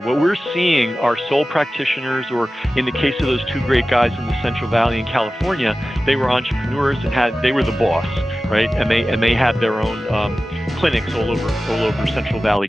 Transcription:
Already playing: F#3 G#3 C#4 G#4 C#5 F#5 C#6
0.17 G#3 C#4 G#4 C#5
0.31 C#4 G#4 C#5
0.43 E3 B3 E4 G#4 B4 E5 B5
0.73 B3 E4 G#4 B4
0.87 E4 G#4 B4
1.00 E3 B3 E4 G#4 B4
1.28 B3 E4 G#4 B4
1.41 E4 G#4 B4
1.55 A3 E4 A4 B4 B5
1.70 E4 A4 B4
1.96 E4 A4 B4
2.10 A3 E4 A4 B4
2.38 A3 E4 A4 B4
2.51 E4 A4 B4
2.64 B1 B3 D#4 F#4 B4 C#5 D#5 F#5 C#6, kick, floor tom
2.92 D#2 B3 D#4 F#4 B4 C#5
3.06 D#4 F#4 C#5
3.19 G#1 B3 D#4 F#4 C#5, kick, snare, floor tom
3.46 F#1 F#3 G#3 C#4 G#4 C#5 C#6
3.61 C#4 G#4 C#5, floor tom
3.66 B4
3.74 F#5, kick
3.89 C#4 G#4 C#5
4.02 F#2, floor tom
4.16 F#1 C#4 G#4 C#5
4.28 F#3 G#3 C#4 G#4 F#5, kick
4.32 C#5
4.44 floor tom
4.58 G#3 C#4 G#4 C#5
4.72 C#4 G#4 C#5, mid tom
4.85 E1 E3 B3 E4 G#4 B4 E5 B5, kick, floor tom
5.14 B3 E4 G#4 B4
5.27 E4 G#4 B4
5.41 E3 B3 E4 G#4 B4, kick, snare, floor tom
5.69 G#1 B3 E4 G#4 B4
5.82 E4 G#4 B4, floor tom
5.95 A1 A3 E4 A4, kick
6.00 B4
6.10 A2 A4 B4
6.14 E4
6.24 floor tom
6.38 E4 A4 B4
6.51 A2 A3 E4 A4 B4, kick
6.64 floor tom
6.79 F#1 A3 E4 A4 B4
6.92 A1 E4 A4 B4, mid tom
7.05 B1 B3 D#4 F#4 C#5 D#5 F#5 C#6, kick, floor tom
7.33 D#2 B3 D#4 F#4 C#5 D#5
7.47 D#4 F#4 C#5
7.59 G#1 B3 D#4 F#4 C#5, kick, floor tom
7.63 C#5, snare
7.88 F#1 F#3 G#3 C#4 G#4 C#5
8.04 C#4 G#4 C#5, floor tom
8.17 C#5, kick
8.31 C#4 G#4 C#5
8.44 F#2, floor tom
8.58 F#1 C#4 G#4 C#5 D#5
8.72 F#3 G#3 C#4 G#4 C#5, kick
8.86 floor tom
8.99 G#3 C#4 G#4 C#5
9.14 C#4 G#4 C#5, mid tom
9.26 E1 E3 B3 E4 G#4 B4 E5 B5, kick, floor tom
9.30 B4
9.55 B3 E4 G#4 B4, mid tom
9.70 E4 G#4 B4
9.83 E3 B3 E4 G#4 B4, kick, snare, floor tom
10.09 E1 B3 E4, mid tom
10.14 G#4 B4
10.24 G#4 B4, floor tom
10.28 E4
10.34 A4
10.38 kick
10.51 E2 G#4 B4
10.56 E4
10.66 E1, snare
10.80 E4 G#4 B4
10.93 F#1 E3 B3 E4 G#4 B4, kick, snare
11.08 snare
11.20 G#1 B3 E4 G#4 B4, floor tom
11.34 E4 G#4 B4, snare
11.47 A1 A2 A3 C#4 E4 A4 C#5 E5 C#6, kick, floor tom, crash
11.73 D#5
11.89 C#2, floor tom
11.99 E5
12.04 snare
12.26 E5
12.31 A1, floor tom, mid tom
12.44 floor tom

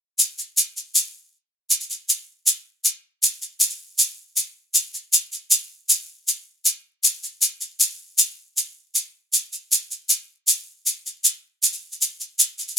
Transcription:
0.19 shaker
0.38 shaker
0.57 shaker
0.77 shaker
0.95 shaker
1.71 shaker
1.81 shaker
1.90 shaker
2.09 shaker
2.47 shaker
2.85 shaker
3.23 shaker
3.42 shaker
3.60 shaker
3.70 shaker
3.99 shaker
4.37 shaker
4.74 shaker
4.94 shaker
5.13 shaker
5.32 shaker
5.51 shaker
5.89 shaker
6.28 shaker
6.66 shaker
7.04 shaker
7.23 shaker
7.42 shaker
7.61 shaker
7.80 shaker
8.18 shaker
8.57 shaker
8.95 shaker
9.33 shaker
9.53 shaker
9.72 shaker
9.91 shaker
10.09 shaker
10.48 shaker
10.86 shaker
11.06 shaker
11.24 shaker
11.63 shaker
11.73 shaker
11.92 shaker
12.02 shaker
12.20 shaker
12.39 shaker
12.59 shaker
12.68 shaker

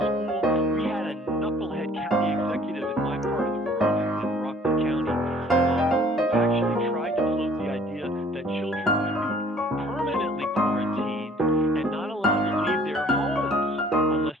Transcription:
0.01 G#3 C#4 G#4 C5 D#5
0.28 C#5 F5
0.43 D#2 D#3 C5 D#5
0.84 G#3 C4 D#4
1.27 D#2 D#3
1.70 G3 A#3 D#4
1.96 F5 G#5
2.11 G#1 G#2 C5 F5
2.38 C5 D#5
2.54 G#3 C4 D#4
2.82 G#4 C#5
2.96 C#2 C#3
3.23 G4 A#4
3.38 G#3 C4 F4 G#4 C5
3.66 A#4 C#5
3.80 G#1 G#2 C5 D#5
4.23 G#3 C4 D#4
4.64 D#2 D#3
5.07 E1 E2
5.50 F1 F2 C5 F5
5.78 D#5 G5
5.91 A3 C4 D#4 C5 F5
6.18 C5 D#5
6.32 A#1 A#2 A#4 D5
6.61 G#4 C5
6.75 G#3 A#3 F4 A#4
7.04 D5 F5
7.13 D5
7.18 D#2 D#3 C5 D#5
7.59 G2 G3
8.03 F2 F3
8.45 G2 G3
8.73 G#5 G#6
8.86 G#1 G#2 F5 F6
9.15 D#5 C6 D#6
9.29 G#3 C4 D#4
9.57 C#5 G#5 C#6
9.71 C#2 C#3
9.99 A#4 A#5
10.14 G#3 C4 F4 C5 C6
10.42 C#5 C#6
10.56 G#1 G#2 D#5 C6 D#6
10.97 G#3 C4 G#4
11.40 D#2 D#3
11.84 G#3 C4 G#4
12.24 G#1 G#2 F5 F6
12.52 D#5 D#6
12.67 G#3 C4 F#4 G#5 G#6
12.95 F#5 F#6
13.09 C#2 C#3 F5 F6
13.36 C#5 C#6
13.51 G#3 C#4 F4 D#5 D#6
13.78 F5 F6
13.92 D#2 D#3 D#5 C6 D#6

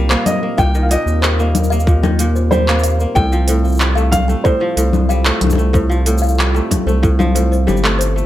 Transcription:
Already playing: C2 A#2 G3 C4 D#4 A#4 F5
0.10 A#3 C5, clap, cabasa
0.26 D#5, open hi-hat, low conga, cabasa
0.43 A#3
0.58 C2 A#2 F5 G5, kick, cabasa
0.75 D#3, cabasa
0.83 F5
0.89 A#2 D#5 G5, open hi-hat, cabasa
1.06 D#2, cabasa
1.22 G3 C5, clap, cabasa
1.39 A#3, cabasa
1.55 open hi-hat, low conga, cabasa
1.64 cabasa
1.70 A#3 F5, cabasa
1.80 cabasa
1.87 A#2, kick, cabasa
2.03 D#3 G5, low conga, cabasa
2.19 A#2, open hi-hat, cabasa
2.35 C5, cabasa
2.51 G3 C5, low conga, cabasa
2.68 A#3, clap, cabasa
2.79 cabasa
2.83 F5, open hi-hat, cabasa
3.00 A#3, cabasa
3.15 C2 A2 G3 F4 A4 G5, kick, cabasa
3.32 F3, cabasa
3.48 A2 C5, open hi-hat, cabasa
3.65 cabasa
3.67 cabasa
3.69 cabasa
3.72 cabasa
3.74 cabasa
3.77 cabasa
3.79 clap, cabasa
3.81 G3, cabasa
3.96 A3 F5, cabasa
4.12 F5, kick, open hi-hat, low conga, cabasa
4.28 A3 G5, cabasa
4.44 A2 C5, kick, cabasa
4.60 F3 C5
4.77 C2 A2, open hi-hat, cabasa
4.93 low conga, cabasa
5.09 G3 F5, cabasa
5.25 A3, clap, cabasa
5.41 C2 G5, open hi-hat, low conga
5.44 low conga
5.47 low conga
5.50 low conga, cabasa
5.53 low conga
5.55 A3, low conga, cabasa
5.73 A2 C5, kick, cabasa
5.90 F3, cabasa
6.06 A2, open hi-hat, cabasa
6.18 F5, cabasa
6.26 cabasa
6.29 cabasa
6.31 cabasa
6.34 cabasa
6.37 G3, clap, cabasa
6.40 cabasa
6.54 A3 G5, cabasa
6.71 kick, open hi-hat, low conga, cabasa
6.86 C2 A3 C5, cabasa
7.03 A2, kick, cabasa
7.19 F3, low conga, cabasa
7.35 A2 C5, open hi-hat, cabasa
7.52 C5, cabasa
7.67 G1 G3 G4, low conga, cabasa
7.77 cabasa
7.83 A3, clap
7.99 C5, open hi-hat, cabasa
8.16 A3, cabasa

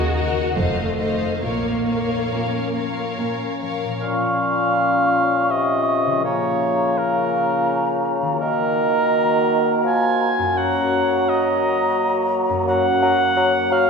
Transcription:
Already playing: D#2 D#3 F#4 A#4 D#5 F#5
0.15 D#4 F#4 A#4 D#5 F#5
0.55 F1 F2 A3 C5 D#5 F5
0.98 D#4 F4 C5 D#5 F5
1.42 A#1 A#2 A#3 A#4 C#5 F5
1.87 F3 A#4 C#5 F5
2.32 A#2 C#4
2.75 F4 A#4 C#5 F5
3.18 A#2 C#4
3.62 F3 A#4 C#5 F5
3.85 A#2
3.90 F3
3.94 C#4
3.98 A#2 A#4 F5 C#6
4.03 C#4 F4
5.50 C3 D#5
6.06 C#3
6.10 F3
6.15 F4
6.20 A#4
6.25 C#3 A#3 C#5 A#5
6.98 A#4 A#5
8.22 D#3
8.27 A#3
8.31 F#4
8.36 A#4
8.41 D#3 F#4 A#4 A#5
9.84 F3 G#5
10.39 F#2
10.43 A#3
10.48 F#4
10.52 A#4
10.56 F#3 A#3 F#5 A#5
11.29 D#5 A#5
12.49 F#2
12.54 A#3
12.58 F#4
12.63 F#4 A#4
12.67 F#3 F#5 A#5
13.02 F#3 A#5
13.37 F#3 A#5
13.70 F#3 F5 A#5

